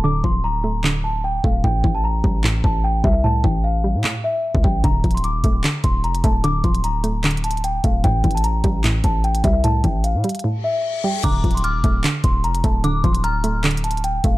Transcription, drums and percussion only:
0.24 kick medium
0.84 clap loud
1.44 kick loud
1.64 kick loud
1.84 kick medium
2.24 kick medium
2.44 clap loud
2.64 kick medium
3.04 kick loud
3.44 kick medium
4.04 clap loud
4.55 kick loud
4.64 kick loud
4.84 kick loud
4.84 closed hi-hat medium
5.04 kick medium
5.04 closed hi-hat soft
5.11 closed hi-hat medium
5.17 closed hi-hat medium
5.24 closed hi-hat medium
5.44 kick medium
5.44 closed hi-hat medium
5.64 clap loud
5.64 closed hi-hat medium
5.84 kick medium
5.84 closed hi-hat medium
6.04 closed hi-hat soft
6.15 closed hi-hat medium
6.24 kick loud
6.24 closed hi-hat medium
6.44 closed hi-hat medium
6.64 kick medium
6.64 closed hi-hat soft
6.75 closed hi-hat medium
6.84 closed hi-hat medium
7.04 closed hi-hat medium
7.24 clap loud
7.24 closed hi-hat medium
7.31 closed hi-hat medium
7.37 closed hi-hat medium
7.44 closed hi-hat medium
7.51 closed hi-hat medium
7.57 closed hi-hat soft
7.64 closed hi-hat medium
7.84 kick loud
7.84 closed hi-hat medium
8.04 kick loud
8.04 closed hi-hat medium
8.24 kick medium
8.24 closed hi-hat soft
8.31 closed hi-hat medium
8.37 closed hi-hat medium
8.44 closed hi-hat medium
8.64 kick medium
8.64 closed hi-hat medium
8.84 clap loud
8.84 closed hi-hat medium
9.04 kick medium
9.04 closed hi-hat medium
9.24 closed hi-hat soft
9.35 closed hi-hat medium
9.44 kick loud
9.44 closed hi-hat medium
9.64 closed hi-hat medium
9.84 kick medium
9.84 closed hi-hat medium
10.04 closed hi-hat medium
10.24 closed hi-hat medium
10.24 open hi-hat medium
10.29 closed hi-hat medium
10.35 closed hi-hat medium
10.39 closed hi-hat medium
11.24 kick loud
11.24 closed hi-hat medium
11.24 crash loud
11.44 kick medium
11.44 closed hi-hat soft
11.51 closed hi-hat medium
11.57 closed hi-hat medium
11.64 closed hi-hat medium
11.84 kick medium
11.84 closed hi-hat medium
12.04 clap loud
12.04 closed hi-hat medium
12.24 kick medium
12.24 closed hi-hat medium
12.44 closed hi-hat soft
12.55 closed hi-hat medium
12.64 kick loud
12.64 closed hi-hat medium
12.84 closed hi-hat medium
13.04 kick medium
13.04 closed hi-hat soft
13.15 closed hi-hat medium
13.24 closed hi-hat medium
13.44 closed hi-hat medium
13.64 clap loud
13.64 closed hi-hat medium
13.71 closed hi-hat medium
13.77 closed hi-hat medium
13.84 closed hi-hat medium
13.91 closed hi-hat medium
13.97 closed hi-hat soft
14.04 closed hi-hat medium
14.24 kick loud
14.24 closed hi-hat loud

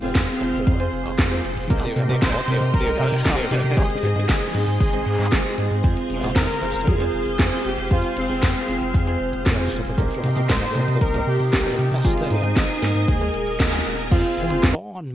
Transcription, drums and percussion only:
0.02 closed hi-hat soft
0.15 kick loud
0.15 snare loud
0.15 closed hi-hat medium
0.28 closed hi-hat soft
0.41 closed hi-hat medium
0.54 closed hi-hat soft
0.67 kick loud
0.67 closed hi-hat medium
0.80 closed hi-hat soft
1.06 closed hi-hat soft
1.19 kick loud
1.19 snare loud
1.19 closed hi-hat medium
1.32 closed hi-hat soft
1.44 closed hi-hat medium
1.57 closed hi-hat soft
1.70 kick loud
1.70 closed hi-hat medium
1.83 closed hi-hat soft
1.96 closed hi-hat medium
2.09 closed hi-hat soft
2.22 kick loud
2.22 snare loud
2.22 closed hi-hat medium
2.35 closed hi-hat soft
2.48 closed hi-hat medium
2.61 closed hi-hat soft
2.74 kick loud
2.74 closed hi-hat medium
2.87 closed hi-hat soft
3.12 closed hi-hat soft
3.25 kick loud
3.25 snare loud
3.25 closed hi-hat medium
3.38 closed hi-hat soft
3.51 closed hi-hat medium
3.64 closed hi-hat soft
3.77 kick loud
3.77 closed hi-hat medium
3.90 closed hi-hat soft
4.03 closed hi-hat medium
4.16 closed hi-hat soft
4.29 kick loud
4.29 snare loud
4.29 closed hi-hat medium
4.42 closed hi-hat soft
4.55 closed hi-hat medium
4.68 closed hi-hat soft
4.80 kick loud
4.80 closed hi-hat medium
4.93 closed hi-hat soft
5.19 closed hi-hat soft
5.32 kick loud
5.32 snare loud
5.32 closed hi-hat medium
5.45 closed hi-hat soft
5.58 closed hi-hat medium
5.71 closed hi-hat soft
5.84 kick loud
5.84 closed hi-hat medium
5.97 closed hi-hat soft
6.10 closed hi-hat medium
6.23 closed hi-hat soft
6.36 kick loud
6.36 snare loud
6.36 closed hi-hat medium
6.49 closed hi-hat soft
6.62 closed hi-hat medium
6.75 closed hi-hat soft
6.87 kick loud
6.87 closed hi-hat medium
7.00 closed hi-hat soft
7.26 closed hi-hat soft
7.39 kick loud
7.39 snare loud
7.39 closed hi-hat medium
7.52 closed hi-hat soft
7.65 closed hi-hat medium
7.78 closed hi-hat soft
7.91 kick loud
7.91 closed hi-hat medium
8.04 closed hi-hat soft
8.17 closed hi-hat medium
8.30 closed hi-hat soft
8.43 kick loud
8.43 snare loud
8.43 closed hi-hat medium
8.55 closed hi-hat soft
8.68 closed hi-hat medium
8.81 closed hi-hat soft
8.94 kick loud
8.94 closed hi-hat medium
9.07 closed hi-hat soft
9.33 closed hi-hat soft
9.46 kick loud
9.46 snare loud
9.46 closed hi-hat medium
9.59 closed hi-hat soft
9.72 closed hi-hat medium
9.85 closed hi-hat soft
9.98 kick loud
9.98 closed hi-hat medium
10.11 closed hi-hat soft
10.24 closed hi-hat medium
10.37 closed hi-hat soft
10.49 kick loud
10.49 snare loud
10.49 closed hi-hat medium
10.62 closed hi-hat soft
10.75 closed hi-hat medium
10.88 closed hi-hat soft
11.01 kick loud
11.01 closed hi-hat medium
11.14 closed hi-hat soft
11.40 closed hi-hat soft
11.53 kick loud
11.53 snare loud
11.53 closed hi-hat medium
11.66 closed hi-hat soft
11.79 closed hi-hat medium
11.92 closed hi-hat soft
12.05 kick loud
12.05 closed hi-hat loud
12.18 closed hi-hat soft
12.31 closed hi-hat medium
12.44 closed hi-hat soft
12.56 kick loud
12.56 snare loud
12.56 closed hi-hat medium
12.69 closed hi-hat soft
12.82 snare medium
12.82 closed hi-hat medium
12.95 closed hi-hat soft
13.08 kick loud
13.08 closed hi-hat loud
13.21 closed hi-hat soft
13.34 closed hi-hat soft
13.47 closed hi-hat soft
13.60 kick loud
13.60 snare loud
13.60 closed hi-hat medium
13.73 closed hi-hat soft
13.86 closed hi-hat medium
13.98 closed hi-hat soft
14.11 kick loud
14.11 closed hi-hat medium
14.11 crash loud
14.11 cabasa soft
14.24 closed hi-hat soft
14.24 cabasa soft
14.37 open hi-hat loud
14.37 cabasa medium
14.50 closed hi-hat medium
14.50 cabasa soft
14.63 kick loud
14.63 snare loud
14.63 closed hi-hat medium
14.63 cabasa soft

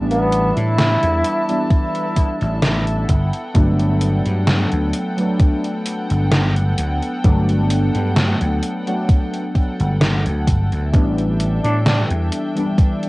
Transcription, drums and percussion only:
0.11 closed hi-hat soft
0.32 closed hi-hat medium
0.57 closed hi-hat soft
0.78 snare loud
0.78 closed hi-hat medium
1.03 closed hi-hat soft
1.24 closed hi-hat medium
1.49 closed hi-hat soft
1.70 kick loud
1.70 closed hi-hat medium
1.95 closed hi-hat soft
2.16 kick medium
2.16 closed hi-hat medium
2.41 closed hi-hat soft
2.62 snare loud
2.62 closed hi-hat medium
2.87 closed hi-hat soft
3.09 kick medium
3.09 closed hi-hat medium
3.33 closed hi-hat soft
3.55 kick loud
3.55 closed hi-hat medium
3.79 closed hi-hat soft
4.01 closed hi-hat medium
4.26 closed hi-hat soft
4.47 snare loud
4.47 closed hi-hat medium
4.72 closed hi-hat soft
4.93 closed hi-hat medium
5.18 closed hi-hat soft
5.40 kick loud
5.40 closed hi-hat medium
5.64 closed hi-hat soft
5.86 closed hi-hat medium
6.10 closed hi-hat soft
6.32 snare loud
6.32 closed hi-hat medium
6.56 closed hi-hat soft
6.78 closed hi-hat medium
7.02 closed hi-hat soft
7.24 kick loud
7.24 closed hi-hat medium
7.49 closed hi-hat soft
7.70 closed hi-hat medium
7.95 closed hi-hat soft
8.17 snare loud
8.17 closed hi-hat medium
8.41 closed hi-hat soft
8.63 closed hi-hat medium
8.87 closed hi-hat soft
9.09 kick loud
9.09 closed hi-hat medium
9.34 closed hi-hat soft
9.55 kick medium
9.55 closed hi-hat medium
9.80 closed hi-hat soft
10.01 snare loud
10.01 closed hi-hat medium
10.26 closed hi-hat soft
10.47 kick medium
10.47 closed hi-hat medium
10.72 closed hi-hat soft
10.93 kick loud
10.93 closed hi-hat medium
11.18 closed hi-hat soft
11.40 closed hi-hat medium
11.64 closed hi-hat soft
11.86 snare loud
11.86 closed hi-hat medium
12.10 closed hi-hat soft
12.32 closed hi-hat medium
12.57 closed hi-hat soft
12.78 kick loud
12.78 closed hi-hat medium
13.03 closed hi-hat soft

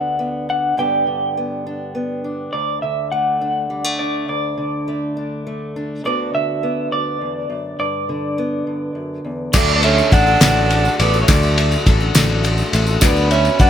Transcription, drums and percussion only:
9.53 kick loud
9.53 clap medium
9.53 crash loud
9.53 tambourine loud
9.69 tambourine soft
9.83 ride medium
9.98 clap soft
9.98 tambourine soft
10.12 kick medium
10.12 ride medium
10.12 tambourine soft
10.41 snare loud
10.41 clap loud
10.41 ride medium
10.41 tambourine medium
10.57 clap soft
10.70 ride medium
10.85 tambourine soft
11.00 ride medium
11.14 tambourine soft
11.28 kick loud
11.28 clap loud
11.28 ride medium
11.28 tambourine loud
11.43 tambourine soft
11.58 ride medium
11.72 clap soft
11.72 tambourine soft
11.86 kick medium
11.86 ride medium
11.86 tambourine soft
12.15 snare loud
12.15 clap loud
12.15 ride medium
12.15 tambourine loud
12.30 clap soft
12.44 ride medium
12.58 tambourine soft
12.73 ride medium
12.87 tambourine soft
13.01 kick loud
13.01 clap medium
13.01 ride loud
13.01 tambourine loud
13.16 tambourine soft
13.31 ride medium
13.45 clap soft
13.45 tambourine soft
13.59 kick medium
13.59 ride medium
13.59 tambourine soft

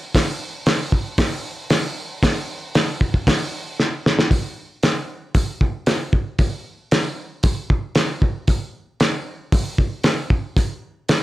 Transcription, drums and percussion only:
0.15 kick loud
0.15 snare loud
0.15 open hi-hat medium
0.66 snare loud
0.66 open hi-hat medium
0.92 kick medium
1.18 kick loud
1.18 snare loud
1.18 open hi-hat medium
1.70 snare loud
1.70 open hi-hat medium
2.23 kick loud
2.23 snare loud
2.23 open hi-hat medium
2.75 snare loud
2.75 open hi-hat medium
3.01 kick medium
3.14 kick medium
3.27 kick loud
3.27 snare loud
3.27 open hi-hat medium
3.80 snare medium
4.06 snare loud
4.19 snare loud
4.31 kick loud
4.31 open hi-hat soft
4.83 snare loud
4.83 open hi-hat medium
5.35 kick loud
5.35 open hi-hat medium
5.61 kick medium
5.86 snare loud
5.86 open hi-hat medium
6.13 kick medium
6.39 kick loud
6.39 open hi-hat medium
6.91 snare loud
6.91 open hi-hat medium
7.43 kick loud
7.43 open hi-hat medium
7.70 kick medium
7.95 snare loud
7.95 open hi-hat soft
8.22 kick medium
8.47 kick loud
8.47 open hi-hat medium
9.00 snare loud
9.00 open hi-hat medium
9.52 kick loud
9.52 open hi-hat medium
9.78 kick medium
10.04 snare loud
10.04 open hi-hat medium
10.30 kick medium
10.57 kick loud
10.57 open hi-hat medium
11.09 snare loud
11.09 open hi-hat medium

